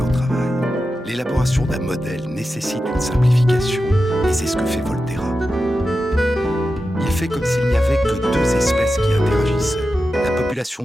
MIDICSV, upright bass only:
0, 0, Header, 1, 3, 480
1, 0, Start_track
1, 0, Tempo, 317460
1, 1108, Time_signature, 3, 2, 24, 8
1, 15943, End_track
2, 0, Start_track
2, 0, Title_t, "Upright bass"
2, 0, Program_c, 0, 32
2, 144, Note_on_c, 0, 48, 83
2, 871, Note_off_c, 0, 48, 0
2, 2063, Note_on_c, 0, 48, 82
2, 2354, Note_off_c, 0, 48, 0
2, 2363, Note_on_c, 0, 50, 91
2, 2534, Note_off_c, 0, 50, 0
2, 2543, Note_on_c, 0, 51, 83
2, 3920, Note_off_c, 0, 51, 0
2, 4457, Note_on_c, 0, 50, 87
2, 4743, Note_off_c, 0, 50, 0
2, 4752, Note_on_c, 0, 47, 96
2, 5285, Note_off_c, 0, 47, 0
2, 5416, Note_on_c, 0, 45, 73
2, 5883, Note_off_c, 0, 45, 0
2, 5894, Note_on_c, 0, 43, 88
2, 6361, Note_off_c, 0, 43, 0
2, 6379, Note_on_c, 0, 39, 85
2, 6844, Note_off_c, 0, 39, 0
2, 6852, Note_on_c, 0, 38, 74
2, 7320, Note_off_c, 0, 38, 0
2, 7338, Note_on_c, 0, 35, 86
2, 7798, Note_off_c, 0, 35, 0
2, 7807, Note_on_c, 0, 37, 87
2, 8278, Note_off_c, 0, 37, 0
2, 8293, Note_on_c, 0, 38, 73
2, 8754, Note_off_c, 0, 38, 0
2, 8763, Note_on_c, 0, 42, 83
2, 9048, Note_off_c, 0, 42, 0
2, 9248, Note_on_c, 0, 38, 91
2, 9719, Note_off_c, 0, 38, 0
2, 9738, Note_on_c, 0, 40, 77
2, 10204, Note_off_c, 0, 40, 0
2, 10224, Note_on_c, 0, 42, 91
2, 10688, Note_off_c, 0, 42, 0
2, 10703, Note_on_c, 0, 40, 84
2, 11168, Note_off_c, 0, 40, 0
2, 11179, Note_on_c, 0, 35, 75
2, 11646, Note_off_c, 0, 35, 0
2, 11653, Note_on_c, 0, 37, 86
2, 12124, Note_off_c, 0, 37, 0
2, 12134, Note_on_c, 0, 34, 87
2, 12604, Note_off_c, 0, 34, 0
2, 12621, Note_on_c, 0, 35, 78
2, 13089, Note_off_c, 0, 35, 0
2, 13096, Note_on_c, 0, 37, 90
2, 13553, Note_off_c, 0, 37, 0
2, 13563, Note_on_c, 0, 32, 91
2, 14041, Note_off_c, 0, 32, 0
2, 14052, Note_on_c, 0, 35, 75
2, 14520, Note_off_c, 0, 35, 0
2, 14529, Note_on_c, 0, 37, 87
2, 15001, Note_off_c, 0, 37, 0
2, 15010, Note_on_c, 0, 39, 83
2, 15480, Note_off_c, 0, 39, 0
2, 15489, Note_on_c, 0, 40, 73
2, 15779, Note_off_c, 0, 40, 0
2, 15943, End_track
3, 0, Start_track
3, 0, Title_t, "Muted upright bass strokes"
3, 9067, Note_on_c, 9, 29, 38
3, 9218, Note_off_c, 9, 29, 0
3, 15802, Note_on_c, 9, 29, 38
3, 15943, Note_off_c, 9, 29, 0
3, 15943, End_track
0, 0, End_of_file